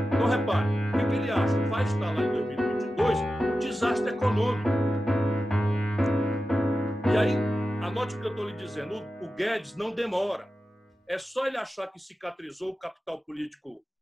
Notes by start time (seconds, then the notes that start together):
0.11 G#2 B3 C#4 E4
0.52 G#2
0.93 G#2 B3 C#4 E4
1.35 G#2 B3 C#4 E4
1.77 G#2
2.17 G#3 B3 F#4
2.57 G#3 B3 F#4
2.99 D#2
3.40 G#3 B3 F#4
3.81 G#3 B3 F#4
4.21 G#2
4.65 G#2 B3 C#4 E4
5.07 G#2 B3 C#4 E4
5.51 G#2
5.98 G#2 B3 C#4 E4
6.49 G#2 B3 C#4 E4
7.04 G#2 G#3 B3 D#4 F#4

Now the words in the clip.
Então, repare, o que, que ele acha? Vai estar lá em 2022 o desastre econômico. E aí, anote o que eu estou lhe dizendo: o Guedes não demora. É só ele achar que cicatrizou o capital político